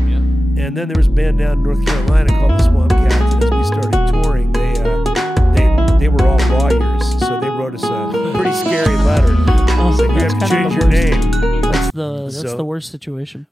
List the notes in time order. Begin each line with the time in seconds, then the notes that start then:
Already playing: B1 D#3 B3 C#4
0.33 A#1
0.49 B1
0.64 F#3 G#3 E4
0.95 E1, kick
1.87 snare, clap
2.08 E1, kick
2.28 G#1 A#3 B3 D#4, kick, closed hi-hat
2.49 G#2 E4
2.59 D#2, kick, closed hi-hat
2.90 B1 F#4, kick, cross-stick, closed hi-hat
3.11 snare, clap, closed hi-hat
3.21 G#4
3.31 closed hi-hat
3.41 A#4, closed hi-hat
3.52 G#4
3.62 G#2
3.72 cross-stick
3.83 closed hi-hat
3.93 D#1 D#3 C#4 F#4, closed hi-hat
4.13 G#4
4.24 closed hi-hat
4.54 G#4, cross-stick, closed hi-hat
4.75 closed hi-hat
4.85 A#4
5.06 G#4, closed hi-hat
5.16 F#4, snare, clap
5.37 D#2, kick, cross-stick, closed hi-hat
5.57 B1 B3 D#4, kick, closed hi-hat
5.78 E4
5.88 B1, kick, closed hi-hat
6.19 B1 F#4, kick, cross-stick, closed hi-hat
6.39 snare, clap, closed hi-hat
6.50 G#4
6.60 closed hi-hat
6.70 A#4, closed hi-hat
6.80 G#4
6.91 A#1
7.01 cross-stick
7.06 B1
7.11 closed hi-hat
7.21 F#3 G#3 E4 F#4
7.42 G#4
7.83 G#4
8.04 reverse cymbal
8.14 A#4
8.34 G#4
8.45 F#4
8.66 E4
8.86 G#1 B2 G#3 D#4 D#6, kick, closed hi-hat, crash
9.07 G#2 A#3 E4
9.17 D#2, kick, closed hi-hat
9.27 B3, closed hi-hat
9.47 B1 D#4 F#4 C#6, kick, cross-stick
9.58 closed hi-hat
9.68 G#4 B5, snare, clap
9.78 G#4
9.88 D#4
9.99 A#4, closed hi-hat
10.09 B3 G#4
10.20 G#2, closed hi-hat
10.30 A#3, cross-stick
10.40 closed hi-hat
10.50 D#3 F#3 C#4 F#4, closed hi-hat
10.71 A#3 G#4
10.81 D#1, kick, closed hi-hat
10.92 C#4, closed hi-hat
10.97 closed hi-hat
11.02 closed hi-hat
11.07 closed hi-hat
11.12 D#4 G#4, cross-stick, snare
11.22 closed hi-hat
11.33 F#4 F#6, closed hi-hat
11.42 A#4
11.53 D#4
11.63 G#4, closed hi-hat
11.73 C#4 F#4, snare, clap
11.84 closed hi-hat